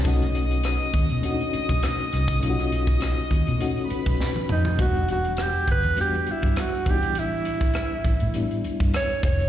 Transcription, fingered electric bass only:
X:1
M:4/4
L:1/16
Q:"Swing 16ths" 1/4=101
K:Bm
V:1 name="Fingered electric bass" clef=bass
B,,,4- B,,, z ^D,, B,, z3 B,,, z2 =C,,2 | B,,,4- B,,, z ^D,, B,, z3 B,,, z2 =F,,2 | E,,,4- E,,, z G,,, E,, z3 G,, z2 A,,,2- | A,,,4- A,,, z A,,, A,, z3 G,, z2 =F,,,2 |]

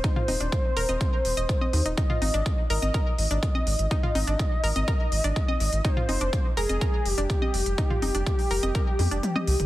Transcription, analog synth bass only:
X:1
M:4/4
L:1/16
Q:1/4=124
K:Ablyd
V:1 name="Analog synth bass" clef=bass
z2 E,,, E,,, z2 E,,, E,,, z2 E,,, E,,, z2 E,, E,,, | z2 A,,, A,,, z2 A,,, A,,, z2 A,,, A,,, z2 A,,, A,,, | z2 A,,, A,,, z2 A,,, A,,, z2 A,,, A,,, z2 A,,, A,,, | z2 F,,, F,,, z2 F,,, F,,, z2 F,,, F,,, z2 F,,, F,,, |
z2 F,,, F,,, z2 F,,, F,,, z2 F,, F,,, z2 C,, F,,, |]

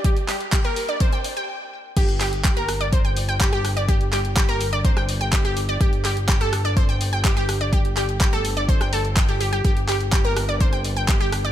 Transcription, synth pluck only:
X:1
M:4/4
L:1/16
Q:1/4=125
K:Gm
V:1 name="Synth pluck"
G z G z G B z d c g z g z4 | [Gg] z [Gg] z [Gg] [Bb] z [dd'] [cc'] [gg'] z [gg'] [Gg] [Gg] z [dd'] | [Gg] z [Gg] z [Gg] [Bb] z [dd'] [cc'] [gg'] z [gg'] [Gg] [Gg] z [dd'] | [Gg] z [Gg] z [Gg] [Aa] z [dd'] [cc'] [gg'] z [gg'] [Gg] [Gg] z [dd'] |
[Gg] z [Gg] z [Gg] [Aa] z [dd'] [cc'] [gg'] [Aa] z [gg'] [Gg] [Gg] [Gg] | [Gg] z [Gg] z [Gg] [Bb] z [dd'] [cc'] [gg'] z [gg'] [Gg] [Gg] z [dd'] |]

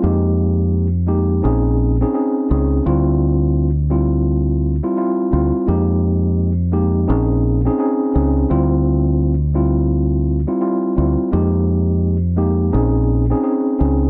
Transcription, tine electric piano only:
X:1
M:4/4
L:1/16
Q:"Swing 16ths" 1/4=85
K:F
V:1 name="Tine electric piano"
[_A,B,_EG]4- [A,B,EG] z [A,B,EG]2 [C_DE_A]3 [CDEA] [CDEA]2 [CDEA]2 | [G,CEF]4- [G,CEF] z [G,CEF]4- [G,CEF] [G,CEF] [G,CEF]2 [G,CEF]2 | [_A,B,_EG]4- [A,B,EG] z [A,B,EG]2 [C_DE_A]3 [CDEA] [CDEA]2 [CDEA]2 | [G,CEF]4- [G,CEF] z [G,CEF]4- [G,CEF] [G,CEF] [G,CEF]2 [G,CEF]2 |
[_A,B,_EG]4- [A,B,EG] z [A,B,EG]2 [C_DE_A]3 [CDEA] [CDEA]2 [CDEA]2 |]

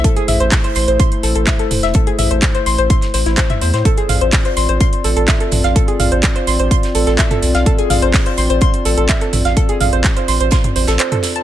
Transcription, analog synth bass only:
X:1
M:4/4
L:1/16
Q:1/4=126
K:Ddor
V:1 name="Analog synth bass" clef=bass
z2 A,,, A,,, z2 A,,, A,,, z2 A,,, A,,, z2 E,,, E,,, | z2 A,,, A,,, z2 A,,, A,,, z2 A,,, A,,, z2 E,, A,, | z2 A,,, A,,, z2 A,,, A,,, z2 A,,, A,,, z2 A,,, A,,, | z2 A,,, A,,, z2 A,,, A,,, z2 A,,, A,,, z2 B,,, B,,, |
z2 A,,, A,,, z2 A,,, A,,, z2 A,,, A,,, z2 A,,, A,,, | z2 A,,, A,,, z2 A,,, A,,, z2 A,,, A,,, z4 |]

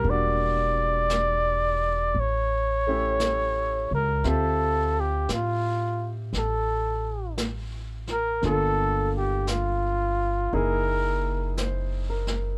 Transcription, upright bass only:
X:1
M:4/4
L:1/8
Q:"Swing" 1/4=57
K:Dm
V:1 name="Upright bass" clef=bass
E,,,4 A,,,3 ^C,, | D,,2 A,,2 A,,,4 | G,,,4 _G,,,4 |]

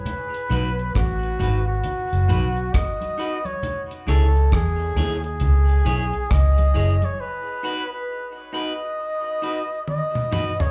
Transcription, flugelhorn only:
X:1
M:4/4
L:1/16
Q:"Swing 16ths" 1/4=67
K:Bmix
V:1 name="Flugelhorn"
B4 F3 F4- F d3 c- | c z A2 G3 G4- G d3 c | B3 B2 z d6 d3 c |]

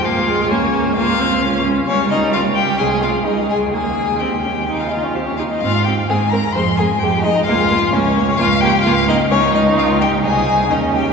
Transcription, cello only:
X:1
M:4/4
L:1/8
Q:1/4=130
K:Ab
V:1 name="Cello" clef=bass
D,,8 | D,,4 C,,2 D,,2 | E,,6- E,, z | A,,2 A,,2 F,,2 F,,2 |
D,,2 D,,2 D,,2 D,,2 | D,,4 C,,2 E,,2 |]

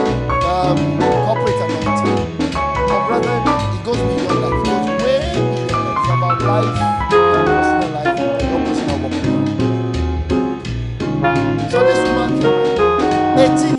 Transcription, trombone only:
X:1
M:3/4
L:1/8
Q:"Swing" 1/4=170
K:Bdor
V:1 name="Trombone" clef=bass
z6 | z6 | z6 | z6 |
z6 | z6 | z4 ^E,2 | [K:Ebdor] E,2 z D, B,, G,,- |
G,, z4 z | z6 | z3 D,2 z | G,3 z G,2 |
F, E,4 z |]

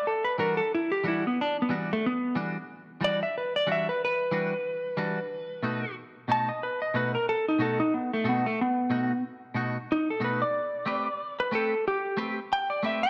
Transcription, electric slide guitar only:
X:1
M:4/4
L:1/16
Q:"Swing 16ths" 1/4=92
K:Em
V:1 name="Electric slide guitar"
A B ^A =A E G E B, D B, z A, B,2 z2 | z2 d e B d e B B8- | B4 z2 a ^d B d B ^A =A ^D A D | B, A, B, A, B,4 z4 ^D A B =d- |
d4- d B A2 G2 z2 g d e g |]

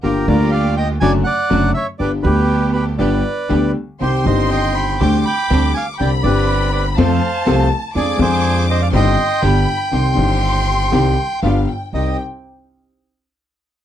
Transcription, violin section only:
X:1
M:4/4
L:1/8
Q:1/4=122
K:Cm
V:1 name="Violin section"
z8 | z8 | c'4 d'4 | =b4 =a4 |
d'4 c'2 =b2 | c'6 f g | g z6 z |]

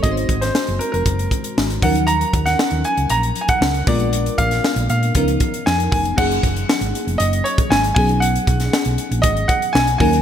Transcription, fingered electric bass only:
X:1
M:4/4
L:1/16
Q:1/4=117
K:Ebdor
V:1 name="Fingered electric bass" clef=bass
A,,,2 A,,,2 z G,,, z F,,, G,,,2 z2 A,,,2 E,,2- | E,,2 E,,2 z E,, z D,, B,,,2 z2 D,,2 B,,,2- | B,,,2 B,,,2 z B,,, B,,2 D,,2 z2 F,,2 F,,,2 | [K:Cblyd] G,,,2 G,,,2 z A,,, z F,,, G,,,2 z2 A,,,2 =B,,,2- |
=B,,,2 B,,,2 z B,,, z _B,,, ^G,,,2 z2 =B,,,2 E,,2 |]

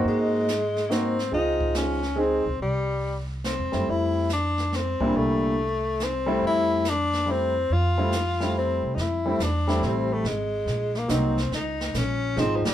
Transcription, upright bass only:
X:1
M:3/4
L:1/8
Q:"Swing" 1/4=141
K:F
V:1 name="Upright bass" clef=bass
_A,,6 | _D,,4- D,, D,, | C,,4- (3C,, E,, _G,, | F,,4- F,, z |
C,,6 | F,,6 | F,,4- F,, C, | F,,2 E,,2 A,,,2 |
_A,,,2 B,,,2 C,,2 | _D,,2 B,,,2 _A,,, z |]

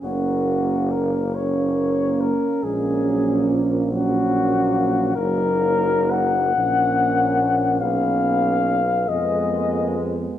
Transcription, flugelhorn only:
X:1
M:6/8
L:1/8
Q:3/8=47
K:F#
V:1 name="Flugelhorn"
F2 A c2 A | G2 z F3 | [K:Ebm] B2 g4 | f3 e2 z |]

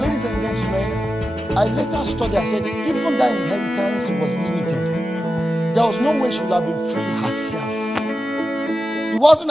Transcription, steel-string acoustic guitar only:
X:1
M:4/4
L:1/8
Q:"Swing 16ths" 1/4=104
K:Emix
V:1 name="Steel-string acoustic guitar"
[A,,E,A,CEA] [A,CEA] [A,CEA]3 [A,CEA] [A,CEA] [A,CEA] | [E,A,EB] [A,EB] [E,A,EB]3 [A,EB] [E,A,EB] [A,EB] | [E,A,EB] [A,EB] [E,A,EB]3 [A,EB] [E,A,EB] [A,EB] | [A,,E,A,CEA] [A,CEA] [A,CEA]3 [A,CEA] [A,CEA] [A,CEA] |]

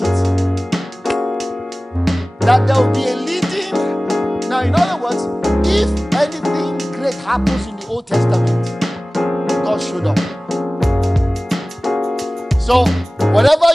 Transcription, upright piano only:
X:1
M:4/4
L:1/8
Q:"Swing 16ths" 1/4=89
K:Gblyd
V:1 name="Upright piano"
[G,B,DFA]3 [B,DFGA]4 [G,B,DEA] | [G,B,DEA]3 [G,B,DEA] [G,B,DEA]3 [G,B,DEA] | [F,CDEA]3 [F,CDEA]4 z | [F,B,CDA]3 [F,B,CDA] [F,B,CDA]3 [F,B,CDA] |
[G,B,DFA]3 [B,DFGA]4 [G,B,DEA] |]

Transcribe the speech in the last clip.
it. That there will be a leading. Now, in other words, if anything great happens in the Old Testament, God showed up. So, whatever